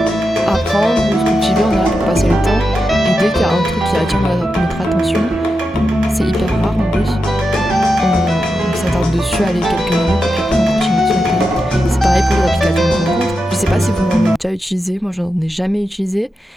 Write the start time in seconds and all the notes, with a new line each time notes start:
Already playing: A1 D5
0.06 E3 E4 E5, high bongo, high conga, maracas
0.22 high conga, high timbale
0.36 A3 A4 C5, high bongo, high conga, high timbale, claves, maracas
0.52 E2 C5, high conga, maracas
0.66 E3 E4 D5 E5, high bongo, high conga, high timbale, maracas
0.81 A3 A4 C5 E5, high conga, high timbale, claves
0.96 D2, high bongo, low bongo, high conga, maracas
1.11 E3 E4 E5 F#5, high conga, high timbale, maracas
1.26 high bongo, high conga, high timbale, claves, maracas
1.41 A3 A4 D5, high bongo, high conga, maracas
1.56 high bongo, high conga, high timbale, maracas
1.71 A1 E3 E4 E5, low bongo, high conga, claves, maracas
1.85 A3 A4 D5, low bongo, high conga, high timbale, maracas
2.00 A1 A3 A4 D5, low bongo, low conga, low timbale
2.15 G1, low bongo, low conga, low timbale, claves, maracas
2.30 G3 G4 G5, low bongo, low conga, low timbale, maracas
2.46 G3 G4 A4 G5, high bongo, high conga
2.60 B4, high conga, high timbale
2.74 D4 D5 F#5 D6, high bongo, high conga, high timbale, claves
2.89 D2 G3 G4 E5 G5, high conga
3.05 high bongo, high conga, high timbale
3.18 D4 D5, high timbale
3.22 D5 D6, claves
3.34 E2 C5, high bongo, low bongo, high conga
3.50 B3 B4 B5, high timbale
3.65 high bongo, high conga, high timbale, claves
3.80 G3 G4 G5, high bongo, high conga
3.95 high bongo, high conga, high timbale
4.09 B1 B3 B4 B5, high conga, low conga, high timbale, claves
4.25 high bongo, high conga
4.40 D2 E4 E5 E6, high bongo, high conga
4.54 E2 G4 G5 G6, high bongo, low bongo, high conga, high timbale, claves
4.70 high bongo, high conga, high timbale
4.85 E3 E4 E5, high bongo, high conga
4.99 high conga, high timbale
5.15 C#4 C#5 C#6, high bongo, high conga, high timbale, claves
5.30 E2 E3 E4 E5, high conga
5.45 high bongo, high conga, high timbale
5.59 C#4 C#5 C#6, high conga, high timbale, claves
5.74 D2, high bongo, low bongo, high conga
5.89 A3 A4 A5, high timbale
6.03 high bongo, high conga, high timbale, claves
6.20 F#3 F#4 F#5, high bongo, high conga
6.33 high bongo, high conga, high timbale
6.48 A1 A3 A4 A5, high conga, low conga, high timbale, claves
6.64 high bongo, high conga
6.79 D4 D5 D6, high bongo, high conga, high timbale
6.93 G1 F#4 F#5 F#6, high bongo, low bongo, high conga, claves
7.08 high bongo, high conga, low timbale
7.24 G3 G4 B4 G5, high bongo, high conga, maracas
7.39 D5, high conga, high timbale, maracas
7.53 D4 D5 A5 D6, high bongo, high conga, high timbale, claves, maracas
7.69 D2 G3 G4 G5, high conga, maracas
7.83 high bongo, high conga, high timbale, maracas
7.97 D4 D5 F#5 D6, high conga, high timbale, claves, maracas
8.12 E2, high bongo, low bongo, high conga, low timbale, maracas
8.27 B3 B4 E5 B5, high timbale, maracas
8.43 high bongo, high conga, high timbale, claves, maracas
8.59 G#3 G#4 G#5, high bongo, high conga, maracas
8.73 high bongo, high conga, high timbale, maracas
8.87 B1 B3 B4 B5, high conga, low conga, high timbale, claves, maracas
9.03 high bongo, high conga, maracas
9.18 D4 D5 D6, high bongo, high conga, maracas
9.32 A1 G#4 G#5 G#6, high bongo, low bongo, high conga, high timbale, low timbale, claves, maracas
9.47 high bongo, high conga, high timbale, maracas
9.62 G3 G4 A4 G5, high bongo, high conga, maracas
9.77 B4, high conga, high timbale, maracas
9.92 E4 E5 E6, high bongo, high conga, high timbale, claves, maracas
10.07 E2 G3 G4 G5, high conga, maracas
10.22 C5, high bongo, high conga, high timbale, maracas
10.36 E4 E5 E6, high conga, high timbale, claves, maracas
10.51 D2 E5, high bongo, low bongo, high conga, low timbale, maracas
10.67 A3 A4 A5, high conga, high timbale, maracas
10.80 F#5, high bongo, high conga, high timbale, claves, maracas
10.96 F#3 F#4 F#5, high bongo, high conga, maracas
11.10 high bongo, high conga, high timbale, maracas
11.24 A1 A3 A4 A5, high bongo, high conga, low conga, high timbale, claves, maracas
11.41 high bongo, high conga, low conga, high timbale, maracas
11.51 high timbale
11.56 B1 D4 D5 D6, low bongo, high conga, maracas
11.71 C2 F#4 F#5 F#6, high conga, low timbale, claves, maracas
11.81 low timbale
11.85 low bongo, high conga, maracas
11.91 low timbale
12.01 E3 E4 E5 G5, high conga, maracas
12.16 high conga, high timbale, maracas
12.31 G3 G4 C5, high conga, high timbale, claves, maracas
12.46 E2 E5, high conga, maracas
12.61 E3 E4 D5 E5, high timbale, maracas
12.76 G3 G4 C5, high conga, high timbale, claves, maracas
12.91 G2, high conga, low timbale, maracas
13.06 F3 F4 B4 F5, high conga, high timbale, maracas
13.21 high conga, high timbale, claves, maracas
13.36 B3 B4 D5, high conga, maracas
13.50 high conga, high timbale, maracas
13.65 G2 F3 F4 F5, high conga, low conga, high timbale, claves, maracas
13.81 B3 B4 D5, high conga, maracas
13.96 G2 B3 B4 D5, high conga, maracas
14.10 A2, high conga, high timbale, low timbale, claves, maracas
14.25 E3 E4 E5, high conga, high timbale, maracas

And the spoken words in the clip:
apprendre ou se cultiver, on est là pour passer le temps. Et dès qu'il y a un truc qui attire no- notre attention, c'est hyper rare en plus. On, on s'attarde dessus, aller quelques minutes, et puis après on continue de swiper. C'est pareil pour les applications de rencontres. Je sais pas si vous en avez déjà utilisé, moi j'en ai jamais utilisé,